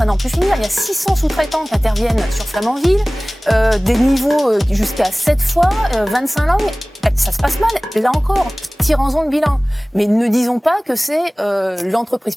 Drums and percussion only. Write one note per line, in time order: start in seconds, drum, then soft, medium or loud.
0.11 shekere soft
0.20 open hi-hat medium
0.20 shekere medium
0.33 kick medium
0.33 closed hi-hat medium
0.33 shekere soft
0.42 cross-stick medium
0.42 snare loud
0.42 closed hi-hat medium
0.42 shekere medium
0.55 cross-stick soft
0.55 shekere soft
0.64 open hi-hat medium
0.64 shekere loud
0.77 cross-stick medium
0.77 closed hi-hat soft
0.77 shekere soft
0.86 closed hi-hat medium
0.86 shekere medium
0.99 shekere soft
1.08 kick loud
1.08 open hi-hat medium
1.08 shekere medium
1.22 shekere soft
1.29 snare loud
1.29 closed hi-hat medium
1.29 shekere medium
1.43 closed hi-hat medium
1.43 shekere soft
1.52 open hi-hat medium
1.52 shekere medium
1.66 closed hi-hat soft
1.66 shekere soft
1.73 kick loud
1.73 closed hi-hat medium
1.73 shekere medium
1.87 shekere soft
1.96 open hi-hat medium
1.96 shekere medium
2.10 kick loud
2.10 closed hi-hat medium
2.10 shekere soft
2.18 cross-stick soft
2.18 snare loud
2.18 closed hi-hat medium
2.18 shekere soft
2.32 cross-stick soft
2.32 shekere soft
2.40 open hi-hat medium
2.40 shekere medium
2.54 cross-stick medium
2.54 closed hi-hat soft
2.54 shekere soft
2.62 closed hi-hat medium
2.62 shekere medium
2.76 shekere soft
2.84 kick loud
2.84 open hi-hat loud
2.84 shekere medium
2.97 shekere soft
3.06 snare loud
3.06 closed hi-hat medium
3.06 shekere soft
3.20 closed hi-hat medium
3.20 shekere soft
3.28 open hi-hat loud
3.28 shekere medium
3.42 closed hi-hat soft
3.42 shekere soft
3.50 kick loud
3.50 closed hi-hat medium
3.50 shekere soft
3.64 shekere soft
3.72 open hi-hat medium
3.72 shekere medium
3.86 kick medium
3.86 closed hi-hat medium
3.86 shekere soft
3.95 cross-stick soft
3.95 snare loud
3.95 closed hi-hat medium
3.95 shekere soft
4.08 cross-stick soft
4.08 shekere soft
4.16 open hi-hat loud
4.16 shekere medium
4.30 cross-stick medium
4.30 closed hi-hat soft
4.30 shekere soft
4.38 closed hi-hat medium
4.38 shekere soft
4.53 shekere soft
4.60 kick loud
4.60 open hi-hat loud
4.60 shekere medium
4.75 shekere soft
4.83 snare loud
4.83 closed hi-hat medium
4.83 shekere soft
4.97 closed hi-hat medium
4.97 shekere soft
5.05 open hi-hat medium
5.05 shekere medium
5.19 closed hi-hat soft
5.19 shekere soft
5.27 kick loud
5.27 closed hi-hat medium
5.49 open hi-hat loud
5.63 kick medium
5.63 closed hi-hat medium
5.71 cross-stick medium
5.71 snare loud
5.71 closed hi-hat medium
5.85 cross-stick soft
5.93 open hi-hat loud
6.07 cross-stick medium
6.07 closed hi-hat soft
6.15 closed hi-hat medium
6.37 kick loud
6.37 open hi-hat loud
6.59 snare loud
6.59 closed hi-hat medium
6.73 closed hi-hat medium
6.81 open hi-hat loud
6.95 closed hi-hat soft
7.03 kick loud
7.03 closed hi-hat medium
7.25 open hi-hat loud
7.39 kick medium
7.39 closed hi-hat medium
7.48 cross-stick medium
7.48 snare loud
7.48 closed hi-hat medium
7.61 cross-stick soft
7.70 open hi-hat loud
7.83 cross-stick medium
7.83 closed hi-hat soft
7.92 closed hi-hat medium
8.14 kick loud
8.14 open hi-hat loud
8.36 snare loud
8.36 closed hi-hat medium
8.50 closed hi-hat medium
8.58 open hi-hat loud
8.72 closed hi-hat soft
8.80 kick loud
9.46 kick loud